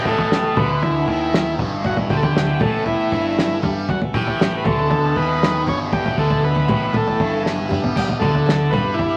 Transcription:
Already playing: A2 B2 E3 A3 B3 C#4 A4 E5
0.05 A1 A2 A4, kick, mid tom, low conga
0.18 floor tom
0.31 snare, low conga
0.43 A3, high conga
0.56 D2 D3 B4, kick, floor tom, mid tom, low conga
0.69 high conga
0.81 E4, floor tom, high conga
1.04 D#2 D#3 A3, kick
1.34 snare
1.58 G1 G2, kick, floor tom, low conga
1.66 A2
1.84 F#4, kick, floor tom
1.96 floor tom, high conga
2.09 D2 D3 G4, kick, mid tom, low conga
2.17 A4
2.23 G4, floor tom
2.29 E3
2.35 snare, low conga
2.47 high conga
2.60 A1 A2 A4, kick, floor tom, mid tom, low conga
2.74 high conga
2.86 A3 E4, floor tom, high conga
3.12 G1 G2, kick
3.38 snare
3.50 A3
3.62 G2 G3, kick, floor tom, low conga
3.89 F#4, kick, floor tom
4.02 floor tom, high conga
4.13 A1 A2 G4, kick, mid tom, low conga
4.27 floor tom
4.40 snare, low conga
4.53 high conga
4.57 B4
4.64 D2 D3 A4, kick, floor tom, mid tom, low conga
4.74 B2, high conga
4.90 A4, floor tom, high conga
5.16 D#2 D#3 B4, kick
5.37 A3
5.43 snare
5.66 G1 G2 C#5, kick, floor tom, low conga
5.93 G4, kick, floor tom
5.98 A3
6.05 floor tom, high conga
6.18 D2 D3 A4, kick
6.30 floor tom
6.42 B4, low conga
6.55 floor tom, high conga
6.59 A2
6.68 A1 A2, kick, floor tom, mid tom, low conga
6.81 high conga
6.93 A4, floor tom, mid tom, high conga
7.07 floor tom
7.20 G1 G2 E3, kick, floor tom
7.46 snare
7.57 high conga
7.69 G2 G3, mid tom, low conga
7.83 B3, floor tom
7.95 D3 D4 G4 D5 A5, kick, floor tom, splash
8.09 floor tom, high conga
8.20 D2 D3 A4, kick, mid tom, low conga
8.35 floor tom
8.46 snare, low conga
8.58 high conga
8.71 G2 G3 B4, kick, floor tom, mid tom, low conga
8.84 high conga
8.94 E4, high conga
8.99 floor tom

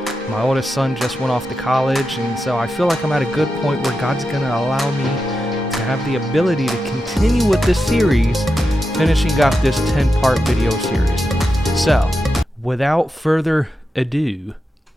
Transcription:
Already playing: G#3 C4 D#4 G4 G#4 A#4 C5 D#5 G5
0.05 G#3, clap, tambourine
0.20 closed hi-hat
0.32 tambourine
0.55 tambourine
0.79 tambourine
1.02 clap, tambourine
1.15 closed hi-hat
1.26 tambourine
1.50 tambourine
1.74 snare, tambourine
1.96 clap, tambourine
2.10 snare
2.20 snare, tambourine
2.44 tambourine
2.68 tambourine
2.91 clap, tambourine
3.15 tambourine
3.38 F3 D#4 F4 G4 G#4 A#4, tambourine
3.62 F5, tambourine
3.85 clap, tambourine
3.99 closed hi-hat
4.09 tambourine
4.34 tambourine
4.56 tambourine
4.80 clap, tambourine
4.92 closed hi-hat
5.03 A#2 C#4 D#4 G#4 A#4 C5, snare, tambourine
5.16 snare, tambourine
5.25 C5, tambourine
5.34 A#5
5.49 D#5, snare, tambourine
5.74 clap, tambourine
5.88 snare
5.99 snare, tambourine
6.22 tambourine
6.46 tambourine
6.58 tambourine
6.69 clap
6.82 tambourine
6.93 tambourine
7.05 snare, tambourine
7.17 G#1 G#2 C4 D#4 G4 G#4 A#4 G#5, kick, crash, tambourine
7.29 closed hi-hat, tambourine
7.40 open hi-hat, tambourine
7.53 G#1 D#5, cross-stick, closed hi-hat, tambourine
7.63 kick, snare, clap, tambourine
7.76 C5, closed hi-hat, tambourine
7.87 G#1 G#2 C4 D#4 G4 G#4 A#4, open hi-hat, tambourine
8.00 closed hi-hat, tambourine
8.11 G#1, kick, tambourine
8.24 closed hi-hat
8.35 C5, open hi-hat, tambourine
8.47 D#2, cross-stick, closed hi-hat, tambourine
8.58 G#2 C4 D#4 G4 G#4 A#4, kick, snare, clap, tambourine
8.71 G#1, closed hi-hat, tambourine
8.82 open hi-hat, tambourine
8.95 G#2 C4 D#4 G4 G#4 A#4, closed hi-hat, tambourine
9.06 G#1 G#2 C4 D#4 G4 G#4 A#4, kick, tambourine
9.18 closed hi-hat, tambourine
9.29 snare, open hi-hat, tambourine
9.42 G#1 D#5, cross-stick, closed hi-hat, tambourine
9.52 kick, snare, clap, tambourine
9.65 C5, snare, closed hi-hat, tambourine
9.76 G#1 G#2 C4 D#4 G4 G#4 A#4, snare, open hi-hat, tambourine
9.89 kick, closed hi-hat, tambourine
10.00 G#1, kick, tambourine
10.13 closed hi-hat, tambourine
10.24 open hi-hat, tambourine
10.36 D#2, cross-stick, closed hi-hat, tambourine
10.47 G#2 C4 D#4 G4 G#4 A#4, kick, snare, clap, tambourine
10.60 G#1, closed hi-hat, tambourine
10.71 open hi-hat, tambourine
10.84 F3 C4 D#4 G4 G#4 A#4, closed hi-hat, tambourine
10.95 F1 F3 D#4 F4 G4 G#4 A#4, kick, tambourine
11.07 closed hi-hat, tambourine
11.18 open hi-hat, tambourine
11.31 F1, cross-stick, closed hi-hat, tambourine
11.41 kick, snare, clap, tambourine
11.54 closed hi-hat, tambourine
11.65 F1 F3 D#4 F4 G4 G#4 A#4, open hi-hat, tambourine
11.78 closed hi-hat, tambourine
11.89 F1, kick, tambourine
12.02 closed hi-hat
12.13 open hi-hat, tambourine
12.25 C2, cross-stick, closed hi-hat, tambourine
12.36 A#3 D#4 F4 G4 G#4 A#4, kick, snare, clap, tambourine

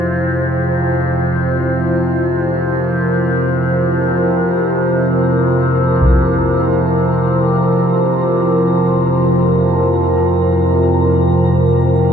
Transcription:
Already playing: F2 C3 F3 E4 F4 G#4 C5
2.53 A#4
6.01 taiko

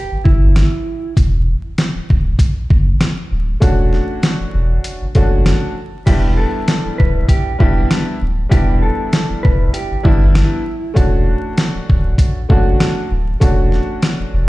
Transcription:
Already playing: G4
0.11 G1
0.24 G1 E4, kick
0.56 snare, closed hi-hat
1.17 E1, kick, closed hi-hat
1.78 snare, closed hi-hat
1.95 D1
2.10 D1, kick
2.39 kick, closed hi-hat
2.70 F#1, kick
3.01 snare, closed hi-hat
3.31 D1
3.60 E1 A3 C#4 D4 F#4, kick, closed hi-hat
3.93 snare
4.23 snare, closed hi-hat
4.40 E1
4.54 E1
4.84 closed hi-hat
5.01 F#1
5.15 F#1 A3 C#4 D4 F#4, kick, closed hi-hat
5.46 snare, closed hi-hat
6.06 E1 G3 B3 D4 E4 G4, kick, closed hi-hat, crash
6.37 A4
6.68 snare, closed hi-hat
6.85 D1
6.98 D1 B4, kick
7.28 G4, kick, closed hi-hat
7.58 E1 G3 B3 D4 E4 G4, kick
7.91 snare, closed hi-hat
8.21 D1
8.49 E1 G3 B3 D4 E4 G4, kick, closed hi-hat
8.82 A4
9.13 snare, closed hi-hat
9.29 E1
9.43 E1 B4, kick
9.73 G4, closed hi-hat
9.91 G1
10.03 G1 G3 B3 D4 E4, kick
10.35 snare, closed hi-hat
10.94 E1 A3 C#4 D4 F#4, kick, closed hi-hat
11.58 snare, closed hi-hat
11.74 D1
11.90 D1, kick
12.18 kick, closed hi-hat
12.49 F#1 A3 C#4 D4 F#4, kick
12.80 snare, closed hi-hat
13.11 D1
13.40 E1 A3 C#4 D4 F#4, kick, closed hi-hat
13.72 snare
14.02 snare, closed hi-hat
14.19 E1
14.33 E1

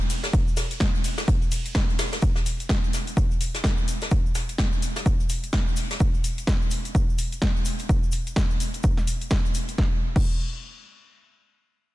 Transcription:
0.01 shaker
0.10 closed hi-hat, open hi-hat, ride, shaker
0.23 snare, closed hi-hat, shaker
0.33 kick, closed hi-hat, ride, shaker
0.48 shaker
0.57 snare, closed hi-hat, open hi-hat, ride, shaker
0.71 closed hi-hat, shaker
0.80 kick, snare, closed hi-hat, shaker
0.95 closed hi-hat, shaker
1.04 closed hi-hat, open hi-hat, ride, shaker
1.18 snare, closed hi-hat, shaker
1.28 kick, closed hi-hat, shaker
1.41 closed hi-hat, shaker
1.51 closed hi-hat, open hi-hat, ride, shaker
1.66 closed hi-hat, shaker
1.75 kick, snare, closed hi-hat, shaker
1.90 closed hi-hat, shaker
1.99 snare, closed hi-hat, open hi-hat, ride, shaker
2.12 snare, closed hi-hat, shaker
2.22 kick, closed hi-hat, shaker
2.35 snare, shaker
2.46 closed hi-hat, open hi-hat, shaker
2.60 closed hi-hat, shaker
2.69 kick, snare, closed hi-hat, shaker
2.84 shaker
2.93 snare, closed hi-hat, open hi-hat, shaker
3.07 closed hi-hat, shaker
3.17 kick, closed hi-hat, shaker
3.31 closed hi-hat, shaker
3.41 closed hi-hat, open hi-hat, shaker
3.54 snare, closed hi-hat, shaker
3.64 kick, snare, closed hi-hat, shaker
3.78 shaker
3.88 closed hi-hat, open hi-hat, shaker
4.01 snare, closed hi-hat, shaker
4.11 kick, closed hi-hat, shaker
4.26 shaker
4.35 snare, closed hi-hat, open hi-hat, shaker
4.49 closed hi-hat, shaker
4.58 kick, snare, closed hi-hat, shaker
4.72 closed hi-hat, shaker
4.82 closed hi-hat, open hi-hat, shaker
4.96 snare, closed hi-hat, shaker
5.06 kick, closed hi-hat, shaker
5.20 closed hi-hat, shaker
5.29 closed hi-hat, open hi-hat, shaker
5.43 closed hi-hat, shaker
5.53 kick, snare, closed hi-hat, shaker
5.67 closed hi-hat, shaker
5.76 open hi-hat, shaker
5.91 snare, closed hi-hat, shaker
6.00 kick, closed hi-hat, shaker
6.14 shaker
6.24 open hi-hat, shaker
6.38 closed hi-hat, shaker
6.47 kick, snare, closed hi-hat, shaker
6.62 shaker
6.71 open hi-hat, shaker
6.85 closed hi-hat, shaker
6.95 kick, closed hi-hat, shaker
7.10 shaker
7.18 open hi-hat, shaker
7.32 closed hi-hat, shaker
7.42 kick, snare, closed hi-hat, shaker
7.56 shaker
7.65 open hi-hat, shaker
7.79 closed hi-hat, shaker
7.89 kick, closed hi-hat, shaker
8.03 shaker
8.12 open hi-hat, shaker
8.27 closed hi-hat, shaker
8.36 kick, snare, closed hi-hat, shaker
8.50 shaker
8.60 open hi-hat, shaker
8.74 closed hi-hat, shaker
8.83 kick, closed hi-hat, shaker
8.97 snare, shaker
9.07 open hi-hat, shaker
9.21 closed hi-hat, shaker
9.31 kick, snare, closed hi-hat, shaker
9.45 shaker
9.55 open hi-hat, shaker
9.68 closed hi-hat, shaker
9.78 kick, snare
10.16 kick, crash

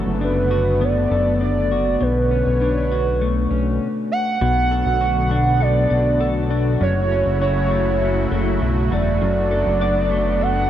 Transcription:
Already playing: F#2 D3 F#3 A3 B3 F#4 A4
0.06 F#1
0.21 D4 B4
0.51 F#4
0.81 B3 D5
1.11 F#1 A4
1.41 D4 D5
1.72 F#4
2.01 B1 B2 D3 B4 C#5
2.31 C#4
2.46 B1
2.61 D4
2.92 F#4
3.21 A3
3.51 B1 C#4
4.11 F#5
4.41 B1 B2 D3 F#3 A3 B3 F#4
4.71 A4
4.86 B1
5.01 F#4
5.31 D4
5.60 A4 D5
5.90 B1 D4
6.20 A4
6.50 D4
6.80 F#1 F#2 C#3 E4 C#5
7.11 C#4
7.26 F#1
7.42 F#4 C#5
7.71 A3
8.02 C#4
8.31 F#1 A3
8.62 B1
8.92 E1 A3 D5
9.21 F#1 F#2 B3 D4
9.51 A4
9.67 F#1
9.81 D5
10.11 A3
10.41 A4 F#5

